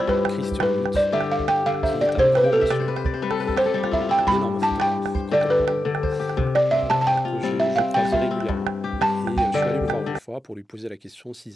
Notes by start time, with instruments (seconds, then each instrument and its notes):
Already playing: kora C3 G3 F4 G4 A4 B4 C5
0.00 kora E4
0.07 kora G2, balafon B4, calabash thump
0.17 calabash click
0.25 calabash click
0.42 kora G4, calabash click
0.51 calabash thump
0.60 kora G2, balafon B4, calabash click
0.86 calabash click
0.94 kora C5, balafon D5, calabash thump
1.12 kora D3 G4, balafon E5
1.21 calabash click
1.30 balafon F5, calabash click
1.39 calabash thump
1.48 kora G4, balafon G5, calabash click
1.66 kora D3, balafon F5
1.74 calabash click
1.83 kora C5, balafon E5, calabash thump
1.91 calabash click
2.01 kora G4, balafon D5
2.09 calabash click
2.17 kora C3, balafon C5, calabash thump
2.35 balafon B4, calabash click
2.44 kora G5
2.52 balafon A4, kora F5
2.61 kora E5, calabash thump, calabash click
2.70 kora C3 D5, calabash click
2.79 kora C5
2.88 kora B4
2.96 kora C5, calabash click
3.05 kora D5, calabash thump
3.14 kora C5, calabash click
3.22 kora G3 B4
3.30 kora A4, calabash click
3.40 kora B4
3.47 kora A4, calabash thump, calabash click
3.56 kora G4, balafon C5, calabash click
3.66 kora A4, calabash click
3.74 kora G3 G4
3.83 kora F4, calabash click
3.91 kora E4, balafon E5, calabash thump
4.01 kora F4
4.09 kora E4, balafon G5
4.18 kora D4, calabash click
4.27 kora G2, balafon B5, calabash thump
4.36 calabash click
4.62 kora G4, balafon A5, calabash click
4.71 calabash thump
4.79 kora G2, balafon G5, calabash click
5.06 calabash click
5.15 kora C5, calabash thump
5.32 kora D3 G4, balafon D5
5.41 calabash click
5.50 balafon B4, calabash click
5.59 calabash thump
5.67 kora G4, calabash click
5.85 kora D3
5.95 calabash click
6.03 kora C5, calabash thump
6.12 calabash click
6.20 kora G4
6.29 calabash click
6.37 kora C3, calabash thump
6.47 calabash click
6.55 balafon D5, calabash click
6.71 kora C4, balafon E5, calabash click
6.82 calabash thump
6.90 kora C3, balafon A5, calabash click
7.01 balafon A5
7.07 balafon G5
7.17 calabash click
7.25 kora F4
7.43 kora G3 C4
7.60 balafon E5, calabash click
7.76 kora C4, balafon F5, calabash click
7.94 kora G3, balafon G5
8.05 calabash click
8.12 kora F4, balafon E5, calabash thump
8.22 calabash click
8.31 kora C4
8.40 calabash click
8.48 kora G2, calabash thump
8.57 calabash click
8.66 calabash click
8.84 kora G4, calabash click
8.93 calabash thump
9.01 kora G2, balafon A5, calabash click
9.27 calabash click
9.36 balafon G5, calabash thump
9.54 kora D3 G4, balafon D5
9.62 calabash click
9.71 calabash click
9.80 calabash thump
9.88 kora G4, calabash click
10.06 kora D3
10.15 calabash click